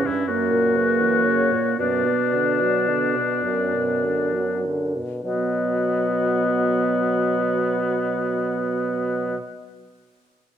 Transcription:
Already playing: C#4
0.04 G2 E4
0.27 F#2 A#3 F#4 A#4
0.51 A#2
0.76 C#3 B4
1.01 E3
1.24 C#3 C#5
1.52 A#2
1.78 F#2 B2 B3 D4 D5
2.06 B2
2.34 D3
2.62 F#3
2.90 D3
3.17 B2
3.44 F#2
3.74 B2
4.04 D3
4.34 F#3
4.66 D3
4.96 B2
5.24 B2 F#3 B3 D#5

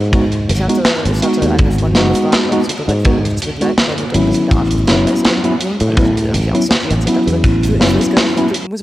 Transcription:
Already playing: G#2
0.12 G#3 B3 D#4 F#4, kick, closed hi-hat
0.32 closed hi-hat
0.49 G#1, closed hi-hat
0.68 G#3 B3 D#4 F#4, closed hi-hat
0.85 snare, closed hi-hat
1.05 G#1, closed hi-hat
1.22 G#3 B3 D#4 F#4, closed hi-hat
1.42 D#2, closed hi-hat
1.59 G#1, kick, closed hi-hat
1.78 closed hi-hat
1.95 F#1 G#3 B3 D#4 F#4, snare, closed hi-hat
2.15 closed hi-hat
2.32 snare, closed hi-hat
2.51 G#3 B3 D#4 F#4, closed hi-hat
2.69 closed hi-hat
2.88 G#2, closed hi-hat
3.04 G#3 B3 D#4 F#4, kick, closed hi-hat
3.25 closed hi-hat
3.42 closed hi-hat
3.61 G#3 B3 D#4 F#4, closed hi-hat
3.78 snare, closed hi-hat
3.98 closed hi-hat
4.14 G#1 F#3 B3 C#4 E4, closed hi-hat
4.34 closed hi-hat
4.51 A1, kick, closed hi-hat
4.71 closed hi-hat
4.87 F#1 F#3 B3 C#4 E4, snare, closed hi-hat
5.07 closed hi-hat
5.24 snare, closed hi-hat
5.43 F#3 B3 C#4 E4, closed hi-hat
5.60 closed hi-hat
5.80 A2, closed hi-hat
5.97 F#3 B3 C#4 E4, kick, closed hi-hat
6.17 closed hi-hat
6.34 A1, closed hi-hat
6.53 F#3 B3 C#4 E4, closed hi-hat
6.71 snare, closed hi-hat
6.91 A1, closed hi-hat
7.07 F#3 B3 C#4 E4, closed hi-hat
7.27 E2, closed hi-hat
7.44 A1, kick, closed hi-hat
7.63 closed hi-hat
7.80 F#1 F#3 B3 C#4 E4, snare, closed hi-hat
8.01 closed hi-hat
8.17 snare, closed hi-hat
8.36 F#3 B3 C#4 E4, closed hi-hat
8.54 closed hi-hat

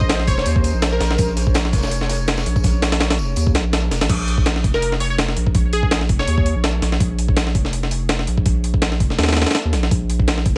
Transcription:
Already playing: A#1 C#4 G#4 A#4 C5 D#5
0.01 kick
0.09 snare, open hi-hat
0.20 snare
0.27 F1 C#5, kick, open hi-hat, tambourine
0.38 snare
0.46 D#2, open hi-hat, tambourine
0.56 kick
0.64 open hi-hat, tambourine
0.74 A#1
0.82 snare, open hi-hat, tambourine
0.92 A#4, closed hi-hat
1.00 A#1, snare, open hi-hat, tambourine
1.11 snare
1.18 A#1 C#5, kick, open hi-hat, tambourine
1.28 snare
1.36 snare, open hi-hat, tambourine
1.47 kick
1.54 snare, open hi-hat, tambourine
1.65 snare
1.73 F1, kick, snare, open hi-hat, tambourine
1.78 snare, tambourine
1.83 snare, tambourine
1.87 snare, tambourine
1.91 open hi-hat, tambourine
2.01 snare, closed hi-hat
2.09 snare, open hi-hat, tambourine
2.20 closed hi-hat
2.28 snare, open hi-hat, tambourine
2.37 snare, tambourine
2.46 A#1, closed hi-hat, open hi-hat
2.56 kick, tambourine
2.64 kick, snare, open hi-hat, tambourine
2.73 closed hi-hat
2.82 snare, open hi-hat, tambourine
2.92 snare, open hi-hat
3.00 snare, open hi-hat
3.10 snare, open hi-hat
3.18 F1, tambourine
3.36 D#2, open hi-hat, tambourine
3.47 kick
3.55 A#1, snare, open hi-hat, tambourine
3.73 snare, open hi-hat, tambourine
3.83 closed hi-hat
3.91 F1, snare, open hi-hat, tambourine
4.01 A#1, snare, open hi-hat
4.09 A#1, kick, open hi-hat, crash
4.28 open hi-hat
4.38 kick
4.46 snare, open hi-hat
4.56 snare
4.64 F1, kick, open hi-hat
4.74 A#4, snare
4.82 open hi-hat
4.92 snare
5.00 C#5, open hi-hat
5.10 C#5
5.19 snare, open hi-hat
5.29 snare
5.37 A#1, open hi-hat
5.47 kick
5.55 kick, open hi-hat
5.73 G#4, open hi-hat
5.83 kick
5.91 snare, open hi-hat
6.01 snare
6.09 F1, kick, open hi-hat
6.19 C#5, snare
6.27 D#2, open hi-hat
6.38 kick
6.46 open hi-hat
6.56 A#1
6.64 snare, open hi-hat
6.82 A#1, snare, open hi-hat
6.92 snare
7.00 A#1, kick, open hi-hat
7.19 open hi-hat
7.29 kick
7.37 snare, open hi-hat
7.47 snare
7.55 F1, kick, open hi-hat
7.65 snare
7.73 open hi-hat
7.83 snare
7.91 open hi-hat
8.09 snare, open hi-hat
8.19 snare
8.27 A#1, open hi-hat
8.38 kick
8.46 kick, open hi-hat
8.64 open hi-hat
8.74 kick
8.82 snare, open hi-hat
8.92 snare
9.00 F1, kick, open hi-hat
9.10 snare
9.18 D#2, snare, open hi-hat
9.23 snare, open hi-hat
9.29 snare, open hi-hat
9.33 snare, open hi-hat
9.37 snare, open hi-hat
9.42 snare, open hi-hat
9.46 snare, open hi-hat
9.51 snare, open hi-hat
9.55 snare, open hi-hat
9.65 D#2
9.73 A#1, snare, open hi-hat
9.83 snare
9.91 A#1, kick, open hi-hat
10.10 open hi-hat
10.19 kick
10.28 snare, open hi-hat
10.38 snare
10.46 F1, kick, open hi-hat

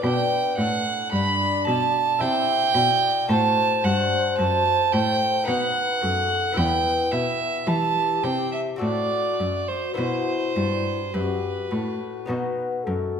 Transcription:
Already playing: B4
0.04 B2 D4 D5 G5
0.58 A2 F#5
1.12 G2 D5 B5
1.67 B2 A5
2.19 C3 E4 C5 E5 G5
2.75 B2 D5
3.29 A2 F#4 C5 A5
3.84 G2 F#5
4.38 F#2 A5
4.92 A2 G5
5.44 B3 D#4 B4
5.48 B2 F#5
6.01 F#2 A4
6.52 B3 E4 B4
6.57 E2 B4 G5
7.12 B2 E5
7.65 E3 G4 A5
8.23 C3 G5
8.52 E5
8.76 C4 F#4 A4
8.80 A2 D5
9.40 F#2
9.68 C5
9.94 B3 E4 F#4 C5
9.98 B2
10.56 G2
11.13 F#2 G4 B4
11.70 A2 F#4
12.26 B2 B3 D#4 F#4 B4
12.30 B2
12.84 F#2 A4

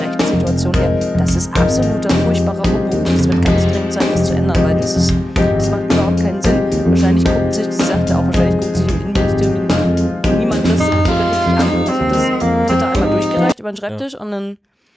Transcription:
Already playing: F3 G#3 C4 D#4 F4
0.19 F3 G#3 C4 D#4 A#4, muted fretless electric bass stroke, snare, closed hi-hat
0.33 F1
0.46 F1, closed hi-hat
0.74 F1 F3 G#3 C4 D#4 A#4, kick, closed hi-hat
1.01 muted fretless electric bass stroke, closed hi-hat
1.15 F1
1.28 kick, closed hi-hat
1.55 F1 F3 G#3 C4 D#4 A#4, kick, closed hi-hat
1.69 G#1
1.82 closed hi-hat
1.97 muted fretless electric bass stroke
2.09 F1 F3 G#3 C4 D#4 G4, snare, closed hi-hat
2.24 F2
2.37 closed hi-hat
2.52 muted fretless electric bass stroke
2.63 C2 F3 G#3 C4 D#4 G4, kick, closed hi-hat
2.79 muted fretless electric bass stroke
2.92 D#2, closed hi-hat
3.05 F2, snare
3.19 mid tom
3.32 floor tom
3.46 F1 F3 G#3 C4 D#4 G4, kick, closed hi-hat, crash
3.73 closed hi-hat
4.00 F3 G#3 C4 D#4 G4, muted fretless electric bass stroke, snare, closed hi-hat
4.15 F1
4.28 F1, closed hi-hat
4.54 F1 F3 G#3 C4 D#4 G4, kick, closed hi-hat
4.82 muted fretless electric bass stroke, closed hi-hat
4.96 F1
5.09 kick, closed hi-hat
5.36 F1 F3 G#3 C4 D#4 G4, kick, closed hi-hat
5.50 G#1
5.64 closed hi-hat
5.77 muted fretless electric bass stroke
5.90 F1 F3 G#3 C4 D#4 F4, snare, closed hi-hat
6.05 F2
6.17 closed hi-hat
6.32 muted fretless electric bass stroke
6.44 C2 F3 G#3 C4 D#4 G4, kick, closed hi-hat
6.59 muted fretless electric bass stroke
6.72 D#2, closed hi-hat
6.85 F2
6.99 snare, closed hi-hat
7.25 F1 F3 G#3 C4 D#4 G4, kick, closed hi-hat
7.53 closed hi-hat
7.79 F3 G#3 C4 D#4 F4, muted fretless electric bass stroke, snare, closed hi-hat
7.94 F1
8.07 F1, closed hi-hat
8.33 F1 F3 G#3 C4 D#4 G#4, kick, closed hi-hat
8.61 muted fretless electric bass stroke, closed hi-hat
8.75 F1
8.89 kick, closed hi-hat
9.15 F1 F3 G#3 C4 D#4 G4, kick, closed hi-hat
9.29 G#1
9.43 closed hi-hat
9.56 muted fretless electric bass stroke
9.69 F1 F3 G#3 C4 D#4 F4, snare, closed hi-hat
9.83 F2
9.97 closed hi-hat
10.10 muted fretless electric bass stroke
10.23 C2 F3 G#3 C4 D#4 G4, kick, closed hi-hat
10.37 muted fretless electric bass stroke
10.51 D#2, snare, closed hi-hat
10.64 F2, snare
10.78 D#4, mid tom
10.92 floor tom
11.05 F2 F3 G#3 C4 D#4 F4 G4, kick, crash
11.33 snare, closed hi-hat
11.46 F2
11.59 F3 G#3 C4 D#4 G4, snare, closed hi-hat
11.73 F2
11.86 C4, muted fretless electric bass stroke, closed hi-hat
12.00 D#2
12.13 F3 G#3 C4 D#4 A#4, closed hi-hat
12.40 F2 A#3, closed hi-hat
12.68 F2 C4, closed hi-hat
12.95 G#2 F3 G#3 C4 D#4 G4, kick, closed hi-hat
13.22 closed hi-hat
13.36 F3

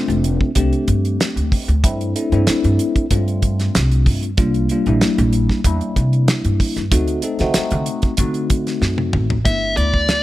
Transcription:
Already playing: A3 C4 D4 F4
0.08 F1, closed hi-hat
0.24 closed hi-hat
0.41 kick
0.55 C2 A3 C4 D4 G4, kick, closed hi-hat
0.73 closed hi-hat
0.88 G2, kick, closed hi-hat
1.05 closed hi-hat
1.20 snare, closed hi-hat
1.36 D2, closed hi-hat
1.52 kick, open hi-hat
1.68 D2, closed hi-hat
1.84 G2 A3 C4 D4 E4, kick, closed hi-hat
2.01 closed hi-hat
2.16 A3 C4 D4 E4, closed hi-hat
2.32 G2 A3 C4 D4 E4, closed hi-hat
2.47 muted upright bass stroke, snare, closed hi-hat
2.64 G2, closed hi-hat
2.79 closed hi-hat
2.96 muted upright bass stroke, kick, closed hi-hat
3.11 G2 A3 C4 D4 F4, kick, closed hi-hat
3.28 closed hi-hat
3.42 kick, closed hi-hat
3.59 snare, closed hi-hat
3.75 C2, snare, closed hi-hat
3.92 closed hi-hat
4.06 G2, kick, open hi-hat
4.23 closed hi-hat
4.37 C2 G3 A#3 D4 F4, kick, closed hi-hat
4.54 closed hi-hat
4.69 G3 A#3 D4 F4, closed hi-hat
4.86 A#1 G3 A#3 D4 E4, closed hi-hat
5.01 snare, closed hi-hat
5.18 A#1, closed hi-hat
5.33 closed hi-hat
5.49 kick, snare
5.64 E2 G3 A#3 D4 E4, kick, closed hi-hat
5.81 closed hi-hat
5.96 C3, kick, closed hi-hat
6.13 closed hi-hat
6.28 snare, closed hi-hat
6.44 G2, closed hi-hat
6.60 kick, open hi-hat
6.76 G2, snare, closed hi-hat
6.91 D2 A3 C4 D#4 F#4, kick, closed hi-hat
7.08 closed hi-hat
7.22 A3 C4 D#4 A4, closed hi-hat
7.39 D3 A3 C4 D#4 F#4, snare, closed hi-hat
7.54 muted upright bass stroke, snare, closed hi-hat
7.71 D3, closed hi-hat
7.86 closed hi-hat
8.02 muted upright bass stroke, kick, closed hi-hat
8.17 D3 A3 C4 D#4 F#4, kick, closed hi-hat
8.34 closed hi-hat
8.50 kick, closed hi-hat
8.67 snare, closed hi-hat
8.81 F#2, snare
8.98 high tom
9.13 A1, mid tom
9.30 floor tom
9.45 G1 A3 B3 D4 E4 E5, kick, closed hi-hat
9.77 D2 A3 B3 D4 E4 D5, closed hi-hat
9.94 kick
10.09 snare, closed hi-hat

